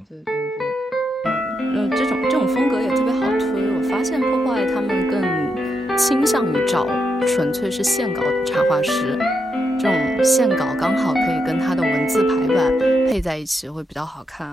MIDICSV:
0, 0, Header, 1, 3, 480
1, 0, Start_track
1, 0, Tempo, 661521
1, 911, Time_signature, 6, 3, 24, 8
1, 9519, End_track
2, 0, Start_track
2, 0, Title_t, "Electric slide guitar"
2, 0, Program_c, 0, 29
2, 197, Note_on_c, 0, 69, 49
2, 434, Note_off_c, 0, 69, 0
2, 437, Note_on_c, 0, 71, 51
2, 657, Note_off_c, 0, 71, 0
2, 669, Note_on_c, 0, 72, 46
2, 912, Note_on_c, 0, 76, 53
2, 917, Note_off_c, 0, 72, 0
2, 1391, Note_on_c, 0, 74, 56
2, 1405, Note_off_c, 0, 76, 0
2, 1614, Note_off_c, 0, 74, 0
2, 1621, Note_on_c, 0, 72, 54
2, 1854, Note_off_c, 0, 72, 0
2, 1857, Note_on_c, 0, 71, 49
2, 2100, Note_off_c, 0, 71, 0
2, 2103, Note_on_c, 0, 72, 51
2, 2335, Note_on_c, 0, 69, 54
2, 2354, Note_off_c, 0, 72, 0
2, 3060, Note_on_c, 0, 72, 55
2, 3084, Note_off_c, 0, 69, 0
2, 3308, Note_off_c, 0, 72, 0
2, 3311, Note_on_c, 0, 71, 54
2, 3534, Note_off_c, 0, 71, 0
2, 3550, Note_on_c, 0, 69, 52
2, 3794, Note_on_c, 0, 66, 56
2, 3797, Note_off_c, 0, 69, 0
2, 4243, Note_off_c, 0, 66, 0
2, 4275, Note_on_c, 0, 67, 51
2, 4517, Note_off_c, 0, 67, 0
2, 4520, Note_on_c, 0, 69, 49
2, 4748, Note_off_c, 0, 69, 0
2, 4751, Note_on_c, 0, 71, 60
2, 4974, Note_off_c, 0, 71, 0
2, 4993, Note_on_c, 0, 67, 48
2, 5215, Note_off_c, 0, 67, 0
2, 5237, Note_on_c, 0, 71, 60
2, 5949, Note_off_c, 0, 71, 0
2, 5958, Note_on_c, 0, 71, 57
2, 6202, Note_off_c, 0, 71, 0
2, 6206, Note_on_c, 0, 72, 58
2, 6443, Note_off_c, 0, 72, 0
2, 6446, Note_on_c, 0, 74, 55
2, 6677, Note_on_c, 0, 78, 59
2, 6686, Note_off_c, 0, 74, 0
2, 7148, Note_on_c, 0, 76, 62
2, 7169, Note_off_c, 0, 78, 0
2, 7373, Note_off_c, 0, 76, 0
2, 7393, Note_on_c, 0, 72, 61
2, 7626, Note_on_c, 0, 74, 66
2, 7640, Note_off_c, 0, 72, 0
2, 7862, Note_off_c, 0, 74, 0
2, 7865, Note_on_c, 0, 76, 59
2, 8094, Note_on_c, 0, 78, 68
2, 8116, Note_off_c, 0, 76, 0
2, 8555, Note_off_c, 0, 78, 0
2, 8579, Note_on_c, 0, 76, 61
2, 8815, Note_on_c, 0, 69, 57
2, 8834, Note_off_c, 0, 76, 0
2, 9062, Note_off_c, 0, 69, 0
2, 9065, Note_on_c, 0, 71, 60
2, 9291, Note_off_c, 0, 71, 0
2, 9294, Note_on_c, 0, 72, 57
2, 9519, Note_off_c, 0, 72, 0
2, 9519, End_track
3, 0, Start_track
3, 0, Title_t, "Clean electric guitar"
3, 0, Program_c, 1, 27
3, 912, Note_on_c, 1, 45, 41
3, 1153, Note_on_c, 1, 60, 40
3, 1391, Note_on_c, 1, 69, 41
3, 1625, Note_off_c, 1, 60, 0
3, 1634, Note_on_c, 1, 60, 46
3, 1871, Note_on_c, 1, 52, 40
3, 2105, Note_off_c, 1, 60, 0
3, 2111, Note_off_c, 1, 45, 0
3, 2114, Note_on_c, 1, 60, 43
3, 2350, Note_on_c, 1, 45, 42
3, 2580, Note_off_c, 1, 60, 0
3, 2589, Note_on_c, 1, 60, 45
3, 2590, Note_off_c, 1, 69, 0
3, 2826, Note_on_c, 1, 69, 46
3, 3060, Note_off_c, 1, 60, 0
3, 3068, Note_on_c, 1, 60, 43
3, 3070, Note_off_c, 1, 52, 0
3, 3309, Note_on_c, 1, 52, 43
3, 3542, Note_off_c, 1, 60, 0
3, 3550, Note_off_c, 1, 45, 0
3, 3550, Note_on_c, 1, 60, 40
3, 3788, Note_off_c, 1, 69, 0
3, 3790, Note_off_c, 1, 52, 0
3, 3790, Note_off_c, 1, 60, 0
3, 3794, Note_on_c, 1, 43, 47
3, 4038, Note_on_c, 1, 59, 44
3, 4279, Note_on_c, 1, 67, 42
3, 4505, Note_off_c, 1, 59, 0
3, 4514, Note_on_c, 1, 59, 42
3, 4752, Note_on_c, 1, 55, 42
3, 4985, Note_off_c, 1, 59, 0
3, 4993, Note_off_c, 1, 43, 0
3, 4994, Note_on_c, 1, 59, 43
3, 5231, Note_on_c, 1, 43, 39
3, 5475, Note_off_c, 1, 67, 0
3, 5709, Note_on_c, 1, 67, 45
3, 5952, Note_off_c, 1, 55, 0
3, 6193, Note_off_c, 1, 59, 0
3, 6194, Note_on_c, 1, 55, 41
3, 6432, Note_off_c, 1, 43, 0
3, 6435, Note_on_c, 1, 59, 43
3, 6671, Note_off_c, 1, 67, 0
3, 6673, Note_off_c, 1, 55, 0
3, 6673, Note_off_c, 1, 59, 0
3, 6676, Note_on_c, 1, 45, 44
3, 6915, Note_on_c, 1, 60, 44
3, 7157, Note_on_c, 1, 69, 50
3, 7387, Note_off_c, 1, 60, 0
3, 7396, Note_on_c, 1, 60, 41
3, 7636, Note_on_c, 1, 52, 46
3, 7866, Note_off_c, 1, 60, 0
3, 7875, Note_off_c, 1, 45, 0
3, 7875, Note_on_c, 1, 60, 44
3, 8115, Note_on_c, 1, 45, 44
3, 8349, Note_off_c, 1, 60, 0
3, 8356, Note_off_c, 1, 69, 0
3, 8358, Note_on_c, 1, 60, 42
3, 8594, Note_on_c, 1, 69, 45
3, 8826, Note_off_c, 1, 60, 0
3, 8834, Note_on_c, 1, 60, 45
3, 8835, Note_off_c, 1, 52, 0
3, 9073, Note_on_c, 1, 52, 48
3, 9305, Note_off_c, 1, 60, 0
3, 9314, Note_on_c, 1, 60, 51
3, 9315, Note_off_c, 1, 45, 0
3, 9519, Note_off_c, 1, 52, 0
3, 9519, Note_off_c, 1, 60, 0
3, 9519, Note_off_c, 1, 69, 0
3, 9519, End_track
0, 0, End_of_file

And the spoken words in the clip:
对对对对。呃呃，这种这种风格也特别好推。我发现 Popeye 他们更 倾向于找纯粹是线稿的插画师，这种线稿刚好可以跟它的文字排版配在一起，会比较好看。